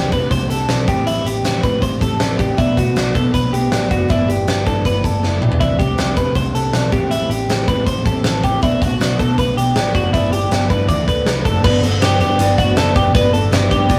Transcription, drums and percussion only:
0.12 kick, closed hi-hat
0.31 kick, closed hi-hat
0.50 closed hi-hat
0.69 snare, closed hi-hat
0.88 kick, closed hi-hat
1.07 closed hi-hat
1.26 closed hi-hat
1.45 snare, closed hi-hat
1.63 kick, closed hi-hat
1.82 kick, closed hi-hat
2.01 kick, closed hi-hat
2.20 snare, closed hi-hat
2.39 kick, closed hi-hat
2.58 kick, closed hi-hat
2.77 kick, closed hi-hat
2.96 snare, closed hi-hat
3.15 kick, closed hi-hat
3.34 kick, closed hi-hat
3.54 closed hi-hat
3.72 snare, closed hi-hat
3.91 kick, closed hi-hat
4.10 kick, closed hi-hat
4.30 closed hi-hat
4.48 snare, closed hi-hat
4.66 kick, closed hi-hat
4.85 kick, closed hi-hat
5.04 kick, closed hi-hat
5.23 snare
5.42 mid tom
5.52 floor tom
5.61 kick, closed hi-hat
5.79 kick, closed hi-hat
5.98 snare, closed hi-hat
6.17 kick, closed hi-hat
6.35 kick, closed hi-hat
6.55 closed hi-hat
6.73 snare, closed hi-hat
6.92 kick, closed hi-hat
7.11 closed hi-hat
7.31 closed hi-hat
7.50 snare, closed hi-hat
7.68 kick, closed hi-hat
7.87 kick, closed hi-hat
8.06 kick, closed hi-hat
8.24 snare, closed hi-hat
8.44 kick, closed hi-hat
8.63 kick, closed hi-hat
8.82 kick, closed hi-hat
9.01 snare, closed hi-hat
9.19 kick, closed hi-hat
9.38 kick, closed hi-hat
9.58 closed hi-hat
9.76 snare, closed hi-hat
9.95 kick, closed hi-hat
10.14 kick, closed hi-hat
10.33 closed hi-hat
10.51 snare, closed hi-hat
10.70 kick, closed hi-hat
10.89 kick, closed hi-hat
11.08 kick, closed hi-hat
11.27 snare, closed hi-hat
11.45 kick, closed hi-hat
11.64 kick, crash
11.83 closed hi-hat
12.02 snare, closed hi-hat
12.21 closed hi-hat
12.39 closed hi-hat
12.58 kick, closed hi-hat
12.77 snare, closed hi-hat
12.96 kick, closed hi-hat
13.15 kick, closed hi-hat
13.34 closed hi-hat
13.53 snare, closed hi-hat
13.71 kick, closed hi-hat
13.90 kick, closed hi-hat

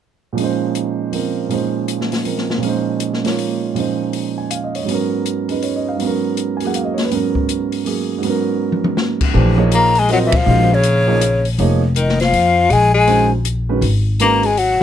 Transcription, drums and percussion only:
0.38 open hi-hat
0.75 closed hi-hat
1.13 open hi-hat
1.51 open hi-hat
1.88 closed hi-hat
2.01 snare
2.12 snare, open hi-hat
2.25 open hi-hat
2.38 snare
2.50 snare
2.63 open hi-hat
3.00 closed hi-hat
3.14 snare
3.25 snare, open hi-hat
3.38 open hi-hat
3.76 open hi-hat
4.13 open hi-hat
4.51 closed hi-hat
4.75 open hi-hat
4.89 open hi-hat
5.26 closed hi-hat
5.49 open hi-hat
5.62 open hi-hat
6.00 open hi-hat
6.37 closed hi-hat
6.60 open hi-hat
6.74 closed hi-hat
6.98 snare, open hi-hat
7.11 open hi-hat
7.35 kick
7.49 closed hi-hat
7.72 open hi-hat
7.86 open hi-hat
8.23 open hi-hat
8.72 mid tom
8.84 mid tom
8.97 snare
9.21 kick, crash
9.72 closed hi-hat
9.95 open hi-hat
10.09 open hi-hat
10.32 kick, ride
10.83 closed hi-hat
11.21 closed hi-hat
11.45 open hi-hat
11.59 open hi-hat
11.96 closed hi-hat
12.09 snare
12.20 snare, open hi-hat
12.33 open hi-hat
12.70 open hi-hat
13.07 open hi-hat
13.45 closed hi-hat
13.82 open hi-hat
14.20 closed hi-hat
14.43 open hi-hat
14.57 open hi-hat

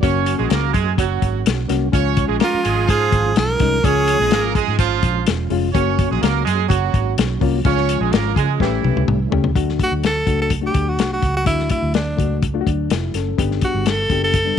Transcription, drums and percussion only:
0.03 kick, closed hi-hat
0.26 closed hi-hat
0.50 snare, closed hi-hat
0.74 kick, closed hi-hat
0.98 kick, closed hi-hat
1.22 kick, closed hi-hat
1.46 snare, closed hi-hat
1.69 snare, closed hi-hat
1.93 kick, closed hi-hat
2.17 kick, closed hi-hat
2.40 snare, closed hi-hat
2.65 closed hi-hat
2.89 kick, closed hi-hat
3.12 kick, closed hi-hat
3.36 snare, closed hi-hat
3.60 kick, snare, closed hi-hat
3.84 kick, closed hi-hat
4.08 closed hi-hat
4.31 snare, closed hi-hat
4.55 kick, closed hi-hat
4.79 kick, closed hi-hat
5.03 kick, closed hi-hat
5.27 snare, closed hi-hat
5.50 open hi-hat
5.75 kick, closed hi-hat
5.99 kick, closed hi-hat
6.23 snare, closed hi-hat
6.47 closed hi-hat
6.70 kick, closed hi-hat
6.94 kick, closed hi-hat
7.18 snare, closed hi-hat
7.41 kick, open hi-hat
7.65 kick, closed hi-hat
7.77 snare
7.89 closed hi-hat
8.13 snare, closed hi-hat
8.36 kick, closed hi-hat
8.60 kick, snare
8.84 high tom
8.97 high tom
9.08 mid tom
9.32 floor tom
9.44 floor tom
9.56 kick, closed hi-hat
9.69 snare
9.79 kick, closed hi-hat
10.04 snare, closed hi-hat
10.27 kick, closed hi-hat
10.50 kick, closed hi-hat
10.74 kick, closed hi-hat
10.99 snare, closed hi-hat
11.22 kick, closed hi-hat
11.46 kick, closed hi-hat
11.59 snare
11.69 kick, closed hi-hat
11.94 snare, closed hi-hat
12.19 kick, closed hi-hat
12.43 kick, closed hi-hat
12.67 kick, closed hi-hat
12.90 snare, closed hi-hat
13.14 snare, closed hi-hat
13.38 kick, closed hi-hat
13.51 snare
13.61 kick, closed hi-hat
13.86 snare, closed hi-hat
14.10 kick, closed hi-hat
14.34 kick, closed hi-hat

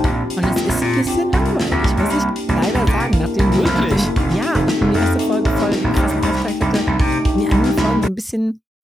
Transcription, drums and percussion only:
0.04 kick, closed hi-hat
0.30 closed hi-hat
0.43 closed hi-hat
0.56 snare
0.69 closed hi-hat
0.82 open hi-hat
0.94 closed hi-hat
1.07 closed hi-hat
1.33 kick, closed hi-hat
1.45 closed hi-hat
1.60 snare
1.71 closed hi-hat
1.84 kick, closed hi-hat
1.97 closed hi-hat
2.10 closed hi-hat
2.36 closed hi-hat
2.49 closed hi-hat
2.62 snare
2.75 closed hi-hat
2.87 kick, closed hi-hat
3.00 closed hi-hat
3.13 kick, closed hi-hat
3.26 closed hi-hat
3.39 kick, closed hi-hat
3.52 snare, closed hi-hat
3.66 snare
3.90 closed hi-hat
4.04 closed hi-hat
4.16 kick, closed hi-hat
4.29 snare, closed hi-hat
4.42 closed hi-hat
4.55 closed hi-hat
4.68 snare
4.94 open hi-hat
5.06 closed hi-hat
5.19 closed hi-hat
5.32 closed hi-hat
5.45 kick, closed hi-hat
5.58 snare, closed hi-hat
5.72 snare
5.97 kick, closed hi-hat
6.09 closed hi-hat
6.23 closed hi-hat
6.35 snare, closed hi-hat
6.48 closed hi-hat
6.61 closed hi-hat
6.74 snare
7.00 kick, open hi-hat
7.12 closed hi-hat
7.25 kick, closed hi-hat
7.38 closed hi-hat
7.51 kick, closed hi-hat
7.64 snare, closed hi-hat
7.78 snare
8.03 closed hi-hat

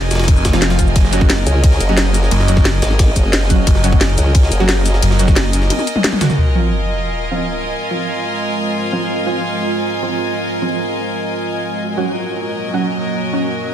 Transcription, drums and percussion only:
0.11 snare, closed hi-hat, ride, shaker
0.15 snare, ride
0.19 snare, ride
0.24 snare, ride
0.28 kick, closed hi-hat, ride
0.36 shaker
0.45 kick, snare, closed hi-hat, ride, shaker
0.53 snare, ride
0.62 snare, closed hi-hat, ride
0.70 snare, ride
0.79 kick, closed hi-hat, ride, shaker
0.87 shaker
0.96 kick, closed hi-hat, ride
1.04 snare
1.13 closed hi-hat, ride, shaker
1.21 kick, ride
1.30 snare, closed hi-hat, ride
1.38 ride
1.47 closed hi-hat, ride, shaker
1.64 kick, closed hi-hat, ride
1.72 snare
1.80 closed hi-hat, ride, shaker
1.89 ride
1.97 snare, closed hi-hat, ride
2.14 snare, closed hi-hat, ride, shaker
2.23 snare
2.31 closed hi-hat, ride
2.40 snare
2.48 closed hi-hat, ride, shaker
2.57 kick, snare
2.65 snare, closed hi-hat, ride
2.82 snare, closed hi-hat, ride, shaker
2.91 snare
2.99 kick, snare, closed hi-hat, ride
3.16 kick, closed hi-hat, ride, shaker
3.33 snare, closed hi-hat, ride
3.42 snare
3.50 kick, closed hi-hat, ride, shaker
3.67 kick, closed hi-hat, ride
3.75 snare
3.84 closed hi-hat, ride, shaker
3.92 kick, ride
4.01 snare, closed hi-hat, ride
4.09 ride
4.18 closed hi-hat, ride, shaker
4.35 kick, closed hi-hat, ride
4.43 snare
4.52 closed hi-hat, ride, shaker
4.60 ride
4.69 snare, closed hi-hat, ride
4.86 snare, closed hi-hat, ride, shaker
4.94 snare
5.02 closed hi-hat, ride
5.11 snare
5.19 closed hi-hat, ride, shaker
5.28 kick, snare, shaker
5.36 snare, closed hi-hat, ride
5.53 closed hi-hat, ride, shaker
5.62 snare
5.70 closed hi-hat, high tom, ride
5.79 high tom, shaker
5.87 closed hi-hat, ride, shaker
5.96 mid tom
6.04 snare, closed hi-hat, mid tom, ride
6.13 mid tom, ride
6.21 snare, closed hi-hat, mid tom, ride, shaker
6.30 snare, mid tom, shaker

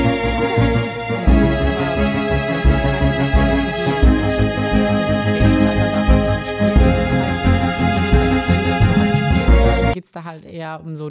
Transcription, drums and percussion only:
1.27 taiko
2.65 taiko
3.33 taiko
4.03 taiko
5.40 taiko
6.08 taiko
6.76 taiko
8.12 taiko
8.80 taiko low-mid
8.97 taiko high
9.14 taiko mid
9.30 taiko low
9.48 taiko

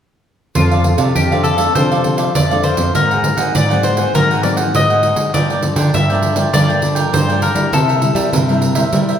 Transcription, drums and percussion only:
0.55 pandeiro
0.71 pandeiro
0.84 pandeiro
0.98 pandeiro
1.16 pandeiro
1.32 pandeiro
1.44 pandeiro
1.58 pandeiro
1.75 pandeiro
1.92 pandeiro
2.04 pandeiro
2.18 pandeiro
2.35 pandeiro
2.51 pandeiro
2.63 pandeiro
2.77 pandeiro
2.95 pandeiro
3.11 pandeiro
3.24 pandeiro
3.38 pandeiro
3.55 pandeiro
3.71 pandeiro
3.83 pandeiro
3.97 pandeiro
4.15 pandeiro
4.31 pandeiro
4.43 pandeiro
4.57 pandeiro
4.75 pandeiro
4.90 pandeiro
5.03 pandeiro
5.16 pandeiro
5.34 pandeiro
5.50 pandeiro
5.62 pandeiro
5.76 pandeiro
5.94 pandeiro
6.10 pandeiro
6.22 pandeiro
6.36 pandeiro
6.54 pandeiro
6.70 pandeiro
6.82 pandeiro
6.96 pandeiro
7.14 pandeiro
7.30 pandeiro
7.42 pandeiro
7.56 pandeiro
7.73 pandeiro
7.89 pandeiro
8.02 pandeiro
8.16 pandeiro
8.33 pandeiro
8.49 pandeiro
8.62 pandeiro
8.75 pandeiro
8.93 pandeiro
9.09 pandeiro

